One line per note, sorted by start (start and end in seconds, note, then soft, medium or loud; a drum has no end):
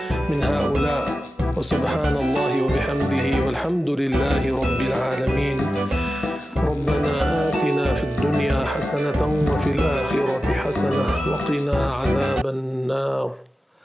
0.00 0.11 A4 medium
0.09 0.23 B1 medium
0.09 0.56 G3 medium
0.09 0.21 B3 medium
0.09 0.21 E4 medium
0.09 0.55 G4 medium
0.09 0.21 A4 medium
0.09 0.56 B4 medium
0.09 bombo low medium
0.09 cowbell medium
0.09 low conga medium
0.09 long guiro medium
0.27 high conga soft
0.42 0.68 G2 medium
0.42 0.65 B3 medium
0.42 0.65 E4 medium
0.42 0.65 G4 medium
0.42 bombo low medium
0.42 bombo rim medium
0.42 cowbell medium
0.42 high conga medium
0.42 short guiro medium
0.59 0.66 B3 medium
0.59 0.64 B4 medium
0.59 0.65 D5 medium
0.59 high conga medium
0.59 short guiro medium
0.74 0.87 E2 loud
0.74 1.21 B3 medium
0.74 1.20 B4 medium
0.74 1.20 E5 medium
0.74 bombo low medium
0.74 cowbell medium
0.74 high conga soft
0.74 long guiro medium
0.90 bombo rim medium
1.06 1.18 B3 medium
1.06 1.18 E4 medium
1.06 1.18 G4 medium
1.06 bombo rim medium
1.06 cowbell medium
1.06 high conga medium
1.06 short guiro medium
1.23 short guiro medium
1.38 1.52 B1 medium
1.38 1.50 B3 medium
1.38 1.50 E4 medium
1.38 1.51 G4 medium
1.38 bombo low medium
1.38 cowbell medium
1.38 low conga medium
1.38 long guiro medium
1.55 high conga soft
1.71 1.97 E2 medium
1.71 1.94 B3 medium
1.71 1.79 B3 medium
1.71 1.94 E4 medium
1.71 1.94 G4 medium
1.71 1.77 B4 medium
1.71 1.76 D5 medium
1.71 bombo rim medium
1.71 cowbell medium
1.71 high conga medium
1.71 low conga medium
1.71 short guiro medium
1.87 1.95 C4 medium
1.87 1.93 C5 medium
1.87 1.92 E5 medium
1.87 high conga medium
1.87 short guiro medium
2.03 2.17 D2 loud
2.03 2.11 D4 medium
2.03 2.10 D5 medium
2.03 2.09 F#5 loud
2.03 bombo low medium
2.03 cowbell loud
2.03 high conga soft
2.03 long guiro medium
2.20 2.35 E4 medium
2.20 2.35 E5 medium
2.20 2.35 G5 loud
2.35 2.47 A3 medium
2.35 2.48 D4 medium
2.35 2.66 F#4 loud
2.35 2.48 F#4 medium
2.35 2.67 F#5 medium
2.35 2.66 A5 loud
2.35 bombo rim medium
2.35 cowbell medium
2.35 high conga medium
2.35 short guiro medium
2.53 short guiro medium
2.68 2.82 A1 medium
2.68 3.13 A3 medium
2.68 2.80 A3 medium
2.68 2.80 D4 medium
2.68 2.80 F#4 medium
2.68 3.14 A4 medium
2.68 3.14 D5 medium
2.68 bombo low medium
2.68 cowbell medium
2.68 low conga medium
2.68 long guiro medium
2.85 high conga soft
3.00 3.27 F#2 medium
3.00 3.23 A3 medium
3.00 3.24 D4 medium
3.00 3.24 F#4 medium
3.00 bombo rim medium
3.00 cowbell medium
3.00 high conga medium
3.00 short guiro medium
3.17 3.31 B3 medium
3.17 3.31 B4 medium
3.17 3.31 E5 medium
3.17 short guiro medium
3.32 3.45 E2 medium
3.32 3.40 B3 loud
3.32 3.43 B3 loud
3.32 3.43 E4 medium
3.32 3.43 G4 loud
3.32 3.43 B4 medium
3.32 3.43 E5 medium
3.32 3.43 G5 medium
3.32 bombo low loud
3.32 high conga loud
3.32 high timbale loud
3.32 long guiro loud
4.12 4.26 E2 medium
4.12 4.22 B3 medium
4.12 4.24 B3 loud
4.12 4.24 E4 medium
4.12 4.24 G4 medium
4.12 4.23 B4 medium
4.12 4.23 E5 medium
4.12 4.23 G5 medium
4.12 bombo low loud
4.12 high conga medium
4.12 high timbale loud
4.12 long guiro medium
4.29 4.42 E2 medium
4.29 4.40 B3 medium
4.29 4.38 B3 medium
4.29 4.40 E4 medium
4.29 4.40 G4 medium
4.29 4.40 B4 medium
4.29 4.40 E5 medium
4.29 4.40 G5 medium
4.29 bombo low medium
4.29 high conga loud
4.29 high timbale loud
4.29 long guiro loud
4.62 4.76 E2 loud
4.62 4.77 B3 medium
4.62 4.78 B4 medium
4.62 4.79 E5 loud
4.62 bombo low medium
4.62 cowbell loud
4.62 high conga soft
4.79 5.09 G3 medium
4.79 5.09 G4 medium
4.79 5.12 B4 medium
4.79 high conga medium
4.94 5.05 B3 medium
4.94 5.06 E4 medium
4.94 5.06 G4 medium
4.94 bombo rim medium
4.94 high conga loud
4.94 short guiro medium
5.10 5.17 F#3 medium
5.10 5.17 F#4 medium
5.10 5.17 A4 medium
5.10 short guiro medium
5.26 5.40 B1 loud
5.26 5.72 G3 medium
5.26 5.38 B3 medium
5.26 5.38 E4 medium
5.26 5.38 G4 medium
5.26 5.73 G4 medium
5.26 5.74 B4 medium
5.26 bombo low medium
5.26 cowbell medium
5.26 high conga soft
5.26 long guiro medium
5.58 5.86 G2 medium
5.58 5.81 B3 medium
5.58 5.81 E4 medium
5.58 5.82 G4 medium
5.58 bombo rim medium
5.58 high conga medium
5.58 short guiro medium
5.75 5.83 B3 medium
5.75 5.80 B4 medium
5.75 5.81 D5 medium
5.75 high conga medium
5.75 short guiro medium
5.91 6.05 E2 loud
5.91 6.37 B3 medium
5.91 6.37 B4 medium
5.91 6.37 E5 medium
5.91 bombo low medium
5.91 cowbell loud
5.91 high conga soft
5.91 long guiro medium
6.07 high conga medium
6.23 6.35 B3 medium
6.23 6.35 E4 medium
6.23 6.35 G4 medium
6.23 bombo rim medium
6.23 high conga loud
6.23 short guiro medium
6.39 short guiro medium
6.56 6.69 B1 loud
6.56 6.67 B3 medium
6.56 6.67 E4 medium
6.56 6.68 G4 medium
6.56 bombo low medium
6.56 cowbell medium
6.56 high conga soft
6.56 low conga medium
6.56 long guiro medium
6.88 7.14 E2 medium
6.88 7.11 B3 medium
6.88 7.04 B3 medium
6.88 7.11 E4 medium
6.88 7.11 G4 medium
6.88 7.04 B4 medium
6.88 7.04 D5 medium
6.88 bombo low medium
6.88 bombo rim medium
6.88 high conga medium
6.88 low conga medium
6.88 short guiro medium
7.03 7.20 C4 medium
7.03 7.20 C5 medium
7.03 7.21 E5 medium
7.03 bombo rim medium
7.03 high conga medium
7.03 short guiro medium
7.20 7.33 D2 loud
7.20 7.51 D4 medium
7.20 7.51 D5 medium
7.20 7.50 F#5 loud
7.20 bombo low medium
7.20 cowbell loud
7.20 high conga soft
7.20 long guiro medium
7.37 high conga medium
7.52 7.64 A3 medium
7.52 7.64 D4 medium
7.52 7.64 F#4 medium
7.52 7.83 F#4 loud
7.52 7.83 F#5 medium
7.52 7.83 A5 loud
7.52 bombo rim medium
7.52 high conga loud
7.52 short guiro medium
7.68 short guiro medium
7.84 7.98 A1 loud
7.84 8.30 A3 medium
7.84 7.96 A3 medium
7.84 7.96 D4 medium
7.84 7.97 F#4 medium
7.84 8.30 A4 medium
7.84 8.30 D5 medium
7.84 bombo low medium
7.84 cowbell medium
7.84 long guiro medium
8.17 8.44 F#2 medium
8.17 8.40 A3 medium
8.17 8.40 D4 medium
8.17 8.40 F#4 medium
8.17 bombo rim medium
8.17 high conga medium
8.17 low timbale medium
8.17 short guiro medium
8.33 8.63 A3 medium
8.33 8.65 C5 medium
8.33 8.63 E5 loud
8.33 bombo rim medium
8.33 high conga medium
8.33 short guiro medium
8.50 8.63 D2 loud
8.50 bombo low medium
8.50 cowbell loud
8.50 high conga soft
8.50 long guiro medium
8.64 8.95 A3 medium
8.64 8.97 C5 medium
8.64 8.95 E5 loud
8.82 8.93 A3 medium
8.82 8.94 D4 medium
8.82 8.94 F#4 medium
8.82 bombo rim medium
8.82 high conga loud
8.82 short guiro medium
8.97 9.58 A3 medium
8.97 9.60 B4 medium
8.97 9.58 D5 medium
8.97 short guiro medium
9.14 9.27 A1 medium
9.14 9.25 A3 medium
9.14 9.26 D4 medium
9.14 9.26 F#4 medium
9.14 bombo low medium
9.14 cowbell medium
9.14 high conga soft
9.14 long guiro medium
9.31 high conga medium
9.41 low conga medium
9.46 9.73 F#2 medium
9.46 9.69 A3 medium
9.46 9.69 D4 medium
9.46 9.69 F#4 medium
9.46 bombo low medium
9.46 bombo rim medium
9.46 low timbale medium
9.46 short guiro medium
9.53 low conga medium
9.63 bombo rim medium
9.63 low conga medium
9.63 short guiro medium
9.77 9.92 E2 loud
9.77 9.93 B3 medium
9.77 9.94 B4 medium
9.77 9.93 E5 medium
9.77 bombo low medium
9.77 cowbell loud
9.77 long guiro medium
9.94 10.21 G3 medium
9.94 10.22 G4 medium
9.94 10.21 B4 medium
10.10 10.22 B3 medium
10.10 10.22 E4 medium
10.10 10.23 G4 medium
10.10 bombo rim medium
10.10 high conga medium
10.10 short guiro medium
10.23 10.34 F#3 medium
10.23 10.26 G3 medium
10.23 10.29 A4 medium
10.23 10.28 B4 medium
10.28 10.34 F#4 medium
10.28 short guiro medium
10.41 10.56 B1 medium
10.41 10.87 G3 medium
10.41 10.55 B3 medium
10.41 10.55 E4 medium
10.41 10.55 G4 medium
10.41 10.88 B4 medium
10.41 bombo low medium
10.41 cowbell medium
10.41 high conga soft
10.41 long guiro medium
10.45 10.90 G4 medium
10.75 11.02 G2 medium
10.75 10.98 B3 medium
10.75 10.99 E4 medium
10.75 10.99 F#4 medium
10.75 bombo rim medium
10.75 high conga medium
10.75 short guiro medium
10.91 11.06 B3 medium
10.91 11.08 B4 medium
10.91 11.08 D5 medium
10.91 high conga medium
10.91 short guiro medium
11.07 11.21 E2 medium
11.07 11.53 B3 medium
11.07 11.55 B4 medium
11.07 11.54 E5 medium
11.07 bombo low medium
11.07 cowbell loud
11.07 high conga soft
11.07 long guiro medium
11.25 high conga medium
11.40 11.52 B3 medium
11.40 11.52 E4 medium
11.40 11.52 G4 medium
11.40 bombo rim medium
11.40 high conga medium
11.40 short guiro medium
11.57 short guiro medium
11.72 11.86 B1 medium
11.72 11.84 B3 medium
11.72 11.84 E4 medium
11.72 11.85 G4 medium
11.72 bombo low medium
11.72 cowbell medium
11.72 high conga soft
11.72 low conga medium
11.72 long guiro medium
12.04 12.31 G2 medium
12.04 12.28 B3 medium
12.04 12.12 B3 medium
12.04 12.28 E4 medium
12.04 12.28 G4 medium
12.04 12.11 B4 medium
12.04 12.11 D5 medium
12.04 bombo low medium
12.04 bombo rim medium
12.04 high conga medium
12.04 low conga medium
12.04 short guiro medium
12.20 12.36 C4 medium
12.20 12.37 C5 medium
12.20 12.38 E5 medium
12.20 bombo rim medium
12.20 short guiro medium
12.36 12.42 D2 loud
12.36 12.42 D4 medium
12.36 12.42 D5 medium
12.36 12.42 F#5 loud
12.36 bombo low medium
12.36 cowbell loud
12.36 high conga soft
12.36 long guiro medium